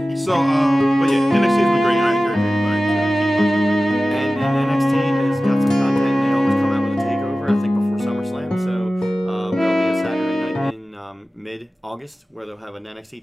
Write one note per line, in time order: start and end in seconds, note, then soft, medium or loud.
0.00 0.27 C#3 soft
0.00 0.29 F#3 medium
0.00 0.23 C#4 medium
0.00 0.24 E4 medium
0.29 2.35 C#3 medium
0.29 1.33 C#4 loud
0.80 1.08 G#4 medium
1.08 4.42 B4 soft
1.31 3.37 G#3 medium
1.31 1.84 B3 medium
1.31 2.35 F4 loud
1.84 3.89 B3 medium
2.34 4.41 G#2 medium
2.34 4.39 D#4 medium
2.88 4.35 F4 soft
3.39 4.35 G#3 medium
3.90 7.99 B3 medium
4.40 6.47 C#3 medium
4.40 5.39 C#4 medium
4.93 5.95 B4 medium
5.41 7.47 G#3 medium
5.41 7.44 C#4 medium
5.41 5.70 D#4 medium
5.70 6.96 F4 soft
5.96 8.46 B4 medium
6.46 8.52 G#2 medium
6.97 8.45 F4 medium
7.48 8.45 G#3 medium
8.00 8.51 B3 medium
8.51 10.71 F#3 medium
9.02 10.03 A#4 medium
9.52 10.71 C#4 medium
9.58 10.04 E4 medium
10.05 10.71 A#4 medium
10.10 10.56 D#4 medium
10.55 10.71 C#3 medium
10.60 10.71 C#4 medium